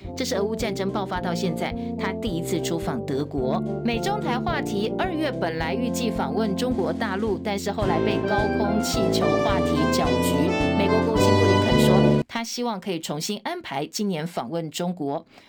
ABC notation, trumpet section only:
X:1
M:2/4
L:1/16
Q:1/4=108
K:F
V:1 name="Trumpet section"
z2 c2 z2 c2 | z2 d2 z2 d2 | z2 g2 z2 g2 | f4 f4 |
f4 c4 | c8- | c6 z2 | [K:Am] c3 g3 f2 |
e2 d4 c2 | B3 A3 c2 | B8 |]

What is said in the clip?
这是俄乌战争爆发到现在他第一次出访德国。美中台话题，二月本来预计访问中国大陆，但是后来被高空气球话题搅局。美国国务卿布林肯说，他希望可以重新安排今年访问中国。